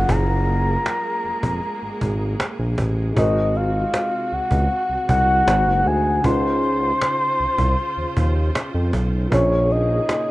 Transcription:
0.00 2.74 F3 medium
0.00 2.72 F#3 medium
0.00 5.43 G#3 medium
0.00 3.13 A#3 medium
0.00 2.73 C#4 medium
0.00 2.75 G#4 medium
0.00 3.13 G#4 medium
0.00 2.76 A#4 medium
0.00 0.12 F#5 loud
0.00 downlifter medium
0.09 0.77 F#1 loud
0.09 2.79 A#5 loud
0.09 cajon bass loud
0.47 cajon slap soft
0.86 cajon slap loud
1.25 1.32 F1 soft
1.43 1.60 F1 medium
1.43 cajon bass medium
1.63 cajon slap soft
1.82 1.90 G#1 soft
2.01 2.35 G#1 medium
2.01 cajon bass medium
2.40 cajon slap loud
2.59 2.76 A#1 medium
2.78 3.12 A1 medium
2.78 cajon bass medium
3.12 5.41 G#3 medium
3.12 5.42 D#4 medium
3.16 3.85 G#1 loud
3.16 5.45 C3 medium
3.16 6.21 F#4 medium
3.16 5.43 F#4 medium
3.16 5.44 A#4 medium
3.16 3.58 D#5 medium
3.16 cajon bass loud
3.21 5.45 C5 medium
3.55 4.35 F5 loud
3.55 cajon slap soft
3.94 cajon slap loud
4.32 4.40 C#2 soft
4.32 5.10 F#5 loud
4.51 4.68 C#2 loud
4.51 cajon bass medium
4.71 cajon slap soft
4.90 4.97 C2 soft
5.09 5.43 C2 medium
5.09 5.89 F#5 loud
5.09 cajon bass medium
5.45 5.64 G#1 medium
5.45 6.23 C3 medium
5.45 6.23 G#3 medium
5.45 6.23 D#4 medium
5.45 6.24 F#4 medium
5.45 6.25 A#4 medium
5.45 cajon slap loud
5.49 6.25 C5 medium
5.67 5.84 F#1 medium
5.86 6.20 D2 medium
5.86 6.27 G#5 loud
5.86 cajon slap soft
6.20 9.26 C#3 medium
6.20 10.30 C#3 medium
6.20 9.27 C#4 medium
6.20 9.29 F4 medium
6.20 9.29 C5 medium
6.24 6.92 C#2 loud
6.24 9.28 D#4 medium
6.24 9.29 F4 medium
6.24 8.94 C6 loud
6.24 cajon bass loud
6.29 9.30 C5 medium
6.63 cajon slap soft
7.02 cajon slap loud
7.40 7.47 C2 soft
7.58 7.76 C2 medium
7.58 cajon bass medium
7.78 cajon slap soft
7.97 8.05 D#2 soft
8.17 8.51 D#2 medium
8.17 cajon bass medium
8.55 cajon slap loud
8.74 8.91 F2 medium
8.93 9.27 B1 medium
8.93 cajon bass medium
9.28 10.30 A#2 medium
9.28 10.30 A#3 medium
9.32 10.00 A#1 loud
9.32 10.30 C#4 medium
9.32 10.30 G#4 medium
9.32 9.73 C#5 medium
9.32 cajon bass loud
9.36 10.30 C#5 medium
9.70 10.30 D#5 loud
9.70 cajon slap soft
10.09 cajon slap loud

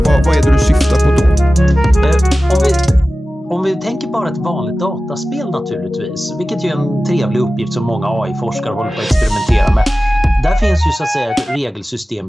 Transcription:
0.05 0.41 C#2 loud
0.05 0.21 G#2 loud
0.05 0.21 C#3 loud
0.05 3.04 C#3 medium
0.05 0.21 F3 loud
0.05 3.04 F3 medium
0.05 3.04 G#3 medium
0.05 3.04 F4 medium
0.05 0.19 C#5 medium
0.05 1.52 D#5 loud
0.05 kick loud
0.05 closed hi-hat medium
0.24 0.38 A#4 medium
0.24 closed hi-hat soft
0.33 closed hi-hat medium
0.43 0.61 C#2 loud
0.43 0.69 G#4 medium
0.43 kick medium
0.43 closed hi-hat medium
0.62 1.16 C#2 loud
0.62 kick loud
0.71 0.78 F#4 medium
0.81 1.34 G#4 medium
0.81 snare loud
0.81 closed hi-hat medium
0.85 closed hi-hat medium
0.90 closed hi-hat medium
0.95 closed hi-hat soft
0.99 closed hi-hat medium
1.18 1.82 C#2 loud
1.18 kick medium
1.18 closed hi-hat medium
1.37 1.52 F4 medium
1.37 closed hi-hat medium
1.56 1.72 G#2 loud
1.56 1.72 C#3 loud
1.56 1.72 F3 loud
1.56 1.70 C#5 medium
1.56 closed hi-hat medium
1.75 1.89 A#4 medium
1.84 2.84 C#2 loud
1.84 kick loud
1.94 2.20 G#4 medium
1.94 closed hi-hat medium
2.03 cross-stick medium
2.12 closed hi-hat medium
2.12 open hi-hat medium
2.19 2.36 F#4 medium
2.19 closed hi-hat medium
2.25 closed hi-hat soft
2.31 snare loud
2.31 closed hi-hat medium
2.40 2.55 F4 medium
2.50 2.69 C#5 medium
2.50 closed hi-hat soft
2.55 closed hi-hat medium
2.60 2.67 F#4 medium
2.60 closed hi-hat medium
2.64 closed hi-hat medium
2.69 2.84 F4 medium
2.69 closed hi-hat medium
2.74 closed hi-hat medium
2.79 closed hi-hat medium
2.83 closed hi-hat medium
2.88 3.06 C#2 loud
2.88 kick loud
2.88 closed hi-hat medium
3.07 6.06 D#3 medium
3.07 6.06 F#3 medium
3.07 6.06 A#3 medium
3.07 6.06 F#4 medium
3.07 4.54 D#5 loud
3.07 3.22 D#5 medium
3.26 3.40 A#5 medium
3.26 closed hi-hat medium
3.45 3.71 G#5 medium
3.73 3.80 F#5 medium
3.82 4.36 G#5 medium
3.82 closed hi-hat medium
4.01 closed hi-hat medium
4.20 closed hi-hat medium
4.40 4.54 F#5 medium
4.49 closed hi-hat medium
4.57 4.72 D#5 medium
4.57 closed hi-hat medium
4.77 4.91 A#5 medium
4.77 closed hi-hat medium
4.96 5.22 G#5 medium
4.96 closed hi-hat medium
5.14 closed hi-hat medium
5.24 5.38 F#5 medium
5.34 closed hi-hat medium
5.43 5.57 F5 medium
5.43 closed hi-hat soft
5.52 5.88 A#4 medium
5.52 closed hi-hat medium
5.62 5.69 F#5 medium
5.71 5.86 D#5 medium
5.71 closed hi-hat medium
5.90 6.08 A#4 medium
5.90 closed hi-hat soft
6.00 closed hi-hat medium
6.09 9.08 C#3 medium
6.09 9.08 F3 medium
6.09 9.08 G#3 medium
6.09 9.08 F4 medium
6.09 7.56 D#5 loud
6.09 6.23 C#6 medium
6.09 closed hi-hat medium
6.28 6.42 A#5 medium
6.28 closed hi-hat medium
6.47 6.73 G#5 medium
6.47 closed hi-hat medium
6.65 closed hi-hat medium
6.75 6.82 F#5 medium
6.84 7.38 G#5 medium
6.84 closed hi-hat medium
7.03 closed hi-hat medium
7.22 closed hi-hat medium
7.41 7.56 F5 medium
7.41 closed hi-hat soft
7.50 closed hi-hat medium
7.60 7.74 C#6 medium
7.60 closed hi-hat medium
7.79 7.93 A#5 medium
7.97 8.24 G#5 medium
7.97 closed hi-hat medium
8.16 closed hi-hat medium
8.25 8.40 F#5 medium
8.35 closed hi-hat medium
8.35 reverse cymbal medium
8.40 closed hi-hat medium
8.44 8.59 F5 medium
8.44 closed hi-hat medium
8.50 closed hi-hat medium
8.54 8.72 C#5 medium
8.54 closed hi-hat medium
8.64 8.71 F#5 medium
8.73 8.87 F5 medium
8.73 closed hi-hat medium
8.92 closed hi-hat medium
9.11 9.29 D#1 loud
9.11 9.25 D#5 medium
9.11 kick loud
9.11 crash medium
9.30 9.44 A#5 medium
9.48 9.67 D#1 loud
9.48 9.75 G#5 medium
9.48 kick medium
9.67 10.22 D#1 loud
9.67 kick loud
9.76 9.84 F#5 medium
9.86 10.40 G#5 loud
9.86 snare loud
10.24 10.63 D#1 loud
10.24 kick medium
10.43 10.57 F#5 medium
10.61 10.89 D#2 loud
10.61 10.75 D#5 medium
10.80 10.95 A#5 medium
10.99 11.26 G#5 loud
11.28 11.42 F#5 medium
11.37 snare loud
11.46 11.56 F5 medium

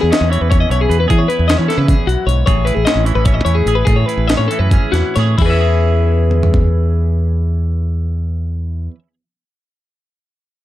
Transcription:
0.00 1.06 E2 medium
0.00 0.10 E2 medium
0.00 0.30 E4 soft
0.00 0.89 G#4 medium
0.00 0.11 G#4 medium
0.10 0.49 C#4 medium
0.10 0.31 D#5 medium
0.10 snare loud
0.10 closed hi-hat medium
0.21 0.37 E2 medium
0.30 1.68 E3 medium
0.30 0.70 E4 soft
0.30 0.41 C#5 medium
0.30 closed hi-hat soft
0.41 0.65 E2 medium
0.41 0.50 B4 medium
0.50 1.49 C#4 medium
0.50 0.60 C#5 medium
0.50 kick loud
0.50 closed hi-hat medium
0.60 0.70 D#5 medium
0.70 0.86 B1 medium
0.70 1.09 B2 medium
0.70 1.29 E4 soft
0.70 0.80 C#5 medium
0.70 closed hi-hat soft
0.81 1.00 G#4 medium
0.90 1.05 E2 medium
0.90 1.07 B4 medium
0.90 closed hi-hat medium
1.00 1.09 B4 medium
1.07 1.86 E2 medium
1.07 1.26 E3 medium
1.07 2.46 G#4 medium
1.07 1.19 G#4 medium
1.07 kick medium
1.07 closed hi-hat medium
1.18 1.28 C#5 medium
1.28 1.69 E4 medium
1.28 1.48 B4 medium
1.28 closed hi-hat medium
1.39 1.55 E2 medium
1.48 2.86 C#4 medium
1.48 1.58 D#5 medium
1.48 snare loud
1.48 closed hi-hat medium
1.58 1.66 E3 medium
1.58 1.68 C#5 medium
1.68 3.05 E3 medium
1.68 2.66 E4 soft
1.68 1.78 A4 medium
1.68 snare soft
1.68 closed hi-hat medium
1.78 1.93 C#3 medium
1.78 1.87 B4 medium
1.87 2.07 E2 medium
1.87 2.07 G#4 medium
1.87 kick medium
1.87 closed hi-hat medium
2.07 2.15 B1 medium
2.07 2.26 F#2 medium
2.07 2.27 F#4 medium
2.07 closed hi-hat medium
2.27 2.42 B1 medium
2.27 2.46 G#2 medium
2.27 2.45 C#5 medium
2.27 closed hi-hat medium
2.46 2.71 A1 medium
2.46 3.84 A2 medium
2.46 3.67 G#4 medium
2.46 2.66 C#5 medium
2.46 kick loud
2.46 closed hi-hat medium
2.65 3.06 E4 medium
2.65 2.75 B4 medium
2.65 closed hi-hat medium
2.75 2.84 A1 medium
2.75 2.85 G#4 medium
2.85 3.26 C#4 medium
2.85 3.05 D#5 medium
2.85 snare medium
2.85 closed hi-hat medium
2.95 3.11 A1 medium
3.05 3.43 E3 medium
3.05 3.45 E4 soft
3.05 3.15 C#5 medium
3.05 closed hi-hat medium
3.15 3.40 A1 medium
3.15 3.25 B4 medium
3.25 4.29 C#4 medium
3.25 3.34 C#5 medium
3.25 kick medium
3.25 closed hi-hat medium
3.34 3.44 D#5 medium
3.45 3.62 E2 medium
3.45 4.51 E3 medium
3.45 4.07 E4 medium
3.45 3.55 C#5 medium
3.45 closed hi-hat medium
3.55 3.75 G#4 medium
3.66 3.82 A1 medium
3.66 3.87 G#4 medium
3.66 closed hi-hat medium
3.75 3.86 B4 medium
3.85 5.35 A2 medium
3.85 4.03 A2 medium
3.85 3.96 G#4 medium
3.85 5.15 G#4 medium
3.85 kick medium
3.85 closed hi-hat medium
3.96 4.06 C#5 medium
4.06 4.50 E4 medium
4.06 4.28 B4 medium
4.06 closed hi-hat soft
4.18 4.34 A1 medium
4.28 4.71 C#4 medium
4.28 4.37 D#5 medium
4.28 snare loud
4.28 closed hi-hat medium
4.37 4.47 A2 medium
4.37 4.49 C#5 medium
4.48 4.93 E3 medium
4.48 4.59 A4 medium
4.48 closed hi-hat medium
4.52 4.93 E4 soft
4.59 4.77 F#2 medium
4.59 4.70 B4 medium
4.70 5.36 C#4 medium
4.70 4.92 G#4 medium
4.70 kick medium
4.70 closed hi-hat medium
4.92 5.02 E2 medium
4.92 5.36 E3 medium
4.92 5.36 E4 soft
4.92 5.15 F#4 medium
4.92 snare soft
4.92 closed hi-hat medium
5.16 5.34 A2 medium
5.16 5.37 G#4 medium
5.16 5.37 C#5 medium
5.16 snare soft
5.16 closed hi-hat medium
5.38 8.87 E2 medium
5.38 8.93 E2 medium
5.38 5.50 E4 medium
5.38 8.91 G#4 medium
5.38 kick medium
5.38 crash medium
5.45 8.98 E3 medium
5.45 8.95 B4 medium
5.50 9.03 C#4 medium
5.50 8.99 E5 medium
5.55 9.08 E4 medium
5.61 9.14 G#4 medium
6.31 mid tom soft
6.43 floor tom medium
6.54 kick medium

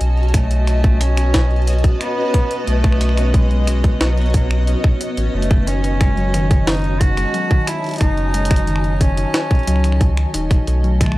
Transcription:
0.00 1.92 B1 loud
0.00 6.75 B3 medium
0.00 11.17 C#4 medium
0.00 11.17 F#4 medium
0.00 11.17 C#5 medium
0.00 11.17 D#5 medium
0.00 1.12 G#5 medium
0.00 2.09 A5 medium
0.00 closed hi-hat medium
0.17 closed hi-hat soft
0.23 closed hi-hat soft
0.28 closed hi-hat soft
0.34 1.02 A3 medium
0.34 finger snap medium
0.34 kick loud
0.34 closed hi-hat medium
0.51 closed hi-hat medium
0.59 6.50 B4 medium
0.67 finger snap soft
0.67 closed hi-hat medium
0.84 kick loud
0.84 closed hi-hat soft
1.01 1.67 C#4 loud
1.01 closed hi-hat loud
1.17 finger snap medium
1.17 closed hi-hat medium
1.34 kick loud
1.34 snare loud
1.34 closed hi-hat medium
1.51 closed hi-hat soft
1.56 closed hi-hat soft
1.62 closed hi-hat soft
1.67 closed hi-hat medium
1.73 closed hi-hat soft
1.78 closed hi-hat soft
1.84 kick loud
1.84 closed hi-hat medium
2.01 2.63 B3 loud
2.01 finger snap medium
2.01 closed hi-hat medium
2.34 finger snap medium
2.34 kick loud
2.34 closed hi-hat medium
2.51 closed hi-hat medium
2.67 3.92 B1 loud
2.67 3.36 A3 loud
2.67 closed hi-hat medium
2.84 finger snap medium
2.84 kick loud
2.84 closed hi-hat soft
2.92 finger snap medium
3.01 finger snap soft
3.01 closed hi-hat medium
3.09 finger snap soft
3.17 finger snap soft
3.17 closed hi-hat medium
3.34 4.02 G#3 loud
3.34 kick loud
3.34 closed hi-hat medium
3.51 closed hi-hat soft
3.67 finger snap medium
3.67 closed hi-hat medium
3.84 kick loud
3.84 closed hi-hat medium
4.01 4.75 B1 loud
4.01 5.01 F#3 medium
4.01 finger snap soft
4.01 snare loud
4.01 closed hi-hat medium
4.17 closed hi-hat soft
4.22 closed hi-hat soft
4.26 closed hi-hat soft
4.30 closed hi-hat soft
4.34 kick loud
4.34 closed hi-hat medium
4.51 finger snap medium
4.67 closed hi-hat medium
4.84 finger snap medium
4.84 kick loud
5.01 closed hi-hat medium
5.17 5.29 A1 medium
5.17 closed hi-hat medium
5.34 7.25 F#1 loud
5.34 5.69 A3 loud
5.42 closed hi-hat medium
5.51 5.63 D#3 medium
5.51 finger snap soft
5.51 kick loud
5.51 closed hi-hat soft
5.67 6.69 C#4 loud
5.67 5.80 D#4 medium
5.67 closed hi-hat medium
5.84 closed hi-hat soft
6.01 6.08 G#3 medium
6.01 finger snap medium
6.01 kick loud
6.01 closed hi-hat soft
6.09 11.17 G#5 medium
6.09 11.17 A5 medium
6.17 6.33 F#3 loud
6.17 closed hi-hat soft
6.34 6.46 D#3 loud
6.34 finger snap medium
6.34 closed hi-hat medium
6.51 kick loud
6.51 closed hi-hat medium
6.67 6.80 D#3 medium
6.67 7.02 D#4 loud
6.67 snare loud
6.67 closed hi-hat soft
6.70 closed hi-hat soft
6.72 closed hi-hat soft
6.75 closed hi-hat soft
6.77 closed hi-hat soft
6.79 closed hi-hat soft
6.82 6.96 D#4 medium
6.82 closed hi-hat soft
6.84 closed hi-hat soft
7.01 7.69 F#4 loud
7.01 kick loud
7.01 closed hi-hat medium
7.17 7.25 G#3 medium
7.17 finger snap soft
7.17 closed hi-hat soft
7.34 7.50 F#3 loud
7.34 closed hi-hat medium
7.51 7.63 D#3 loud
7.51 kick loud
7.51 closed hi-hat soft
7.67 8.00 E4 loud
7.67 finger snap medium
7.67 closed hi-hat medium
7.84 7.96 D#3 medium
7.84 closed hi-hat soft
7.86 closed hi-hat soft
7.89 closed hi-hat soft
7.91 closed hi-hat soft
7.94 closed hi-hat soft
7.96 closed hi-hat soft
7.98 9.26 F#1 loud
7.98 8.13 D#4 medium
7.98 finger snap medium
7.98 kick loud
7.98 closed hi-hat soft
8.01 9.02 D#4 loud
8.01 closed hi-hat medium
8.17 closed hi-hat soft
8.34 8.41 G#3 medium
8.34 closed hi-hat medium
8.45 closed hi-hat medium
8.51 8.67 F#3 loud
8.51 finger snap medium
8.51 kick loud
8.51 closed hi-hat medium
8.56 closed hi-hat medium
8.67 8.80 D#3 loud
8.67 closed hi-hat soft
8.76 finger snap medium
8.84 closed hi-hat soft
9.01 9.13 D#3 medium
9.01 10.34 C#4 loud
9.01 kick loud
9.01 closed hi-hat medium
9.17 9.30 D#4 medium
9.17 closed hi-hat soft
9.34 finger snap medium
9.34 snare loud
9.34 closed hi-hat medium
9.51 9.58 G#3 medium
9.51 kick loud
9.51 closed hi-hat soft
9.55 closed hi-hat soft
9.59 closed hi-hat soft
9.63 closed hi-hat soft
9.67 10.25 C#2 medium
9.67 9.83 F#3 loud
9.67 finger snap soft
9.67 closed hi-hat medium
9.76 finger snap soft
9.76 closed hi-hat soft
9.80 closed hi-hat soft
9.84 9.96 D#3 loud
9.84 finger snap soft
9.84 closed hi-hat soft
9.92 finger snap soft
10.01 kick loud
10.01 closed hi-hat medium
10.17 10.30 D#3 medium
10.17 finger snap medium
10.17 closed hi-hat soft
10.34 10.57 D#1 medium
10.34 10.46 D#4 medium
10.34 closed hi-hat medium
10.51 finger snap medium
10.51 kick loud
10.51 closed hi-hat soft
10.67 11.17 B1 loud
10.67 10.75 A3 medium
10.67 11.17 B3 medium
10.67 closed hi-hat medium
10.84 11.00 F#3 loud
10.84 closed hi-hat soft
11.01 11.13 D#3 loud
11.01 11.17 A3 medium
11.01 finger snap medium
11.01 kick loud
11.01 closed hi-hat medium
11.06 finger snap medium
11.12 finger snap medium

